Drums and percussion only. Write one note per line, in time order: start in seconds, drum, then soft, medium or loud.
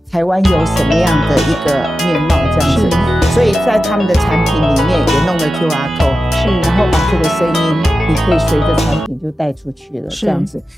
0.45 kick loud
0.45 closed hi-hat medium
0.77 closed hi-hat medium
1.07 closed hi-hat medium
1.37 snare loud
1.37 closed hi-hat medium
1.68 closed hi-hat medium
1.99 closed hi-hat medium
2.30 kick loud
2.30 closed hi-hat medium
2.60 closed hi-hat medium
2.91 closed hi-hat medium
3.22 kick medium
3.22 snare loud
3.22 closed hi-hat medium
3.53 closed hi-hat medium
3.84 closed hi-hat medium
4.14 kick loud
4.14 closed hi-hat medium
4.46 closed hi-hat medium
4.76 closed hi-hat medium
5.07 snare loud
5.07 closed hi-hat medium
5.39 closed hi-hat medium
5.70 closed hi-hat medium
6.00 kick loud
6.00 closed hi-hat medium
6.32 closed hi-hat medium
6.63 closed hi-hat medium
6.93 kick medium
6.93 snare loud
6.93 closed hi-hat medium
7.24 closed hi-hat medium
7.55 closed hi-hat medium
7.84 kick loud
7.84 closed hi-hat medium
8.16 closed hi-hat medium
8.48 closed hi-hat medium
8.78 snare loud
8.78 closed hi-hat medium